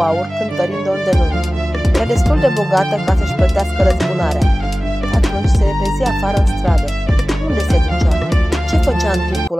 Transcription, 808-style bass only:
1.13 1.82 D2 loud
1.85 2.07 D2 loud
2.05 2.15 D3 loud
2.16 2.25 D2 loud
2.26 3.05 D3 loud
3.08 3.30 D2 loud
3.29 3.38 D3 loud
3.39 3.78 D2 loud
3.80 4.02 D2 loud
4.01 4.20 D3 loud
4.21 4.41 D2 loud
4.42 5.11 G1 loud
5.13 5.36 G1 loud
5.34 5.44 G2 loud
5.44 5.54 A#1 loud
5.55 6.34 G1 loud
6.37 6.66 G1 loud
6.68 7.07 G1 loud
7.09 7.48 G1 loud
7.50 7.70 D2 loud
7.70 8.00 D2 loud
8.01 8.23 D2 loud
8.22 8.31 F3 loud
8.32 8.71 D2 loud
8.73 9.47 D2 loud

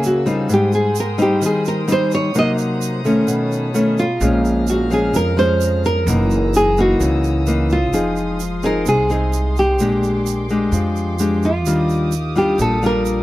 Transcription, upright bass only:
0.00 0.49 C#2 medium
0.49 1.42 G#2 medium
1.42 2.34 D#2 medium
4.21 5.10 A#1 medium
5.14 6.08 F2 medium
6.07 6.96 F#1 loud
7.00 7.92 C#2 medium
7.92 8.82 F1 medium
8.86 9.79 C2 medium
9.79 10.68 A#1 medium
10.72 11.64 F2 medium
11.64 12.54 D#2 medium
12.59 13.23 A#1 medium

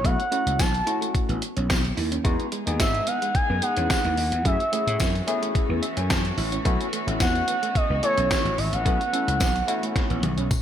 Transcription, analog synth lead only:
0.04 0.61 F#5 loud
0.59 1.15 A5 loud
2.80 3.09 E5 loud
3.07 3.36 F#5 loud
3.35 3.64 G#5 loud
3.63 4.45 F#5 loud
4.46 5.52 E5 loud
7.21 7.78 F#5 loud
7.76 8.03 D#5 loud
8.04 8.60 C#5 loud
8.58 8.74 E5 loud
8.73 10.51 F#5 loud

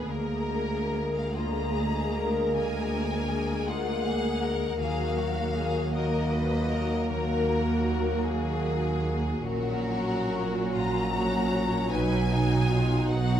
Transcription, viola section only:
0.09 1.35 A#3 soft
0.09 1.33 G#4 soft
1.36 2.52 A#3 soft
1.36 2.52 G#4 soft
2.54 4.76 A#3 medium
2.54 4.76 G#4 soft
4.79 5.92 A#3 soft
4.79 5.92 F#4 soft
5.93 7.07 A#3 medium
5.93 7.07 F#4 soft
7.09 9.39 A#3 medium
7.09 9.39 F#4 medium
9.86 11.11 F#3 soft
9.86 11.11 F#4 medium
11.15 11.90 F#3 medium
11.15 11.92 F#4 soft
11.91 12.30 F#3 medium
11.91 12.30 D#4 medium
12.32 13.39 F#3 medium
12.32 13.39 D#4 medium

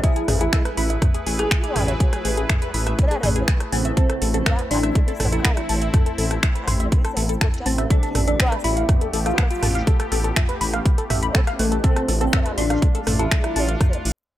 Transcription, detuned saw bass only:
0.28 0.48 A1 loud
0.77 0.97 A1 medium
1.27 1.46 A1 medium
1.76 1.95 A1 medium
2.25 2.45 A1 loud
2.74 2.94 A1 medium
3.23 3.43 A1 medium
3.73 3.92 A1 medium
4.22 4.41 A1 loud
4.71 4.90 A1 medium
5.20 5.40 A1 medium
5.69 5.89 A1 medium
6.18 6.38 A1 loud
6.67 6.87 A1 medium
7.17 7.36 A1 medium
7.66 7.86 A1 medium
8.15 8.35 A1 loud
8.64 8.84 A1 medium
9.13 9.33 A1 medium
9.63 9.82 A1 medium
10.12 10.31 A1 loud
10.61 10.81 A1 medium
11.10 11.30 A1 medium
11.59 11.79 A1 medium
12.09 12.28 A1 loud
12.58 12.77 A1 medium
13.07 13.27 A1 medium
13.56 13.76 A1 medium
14.05 14.12 A1 loud

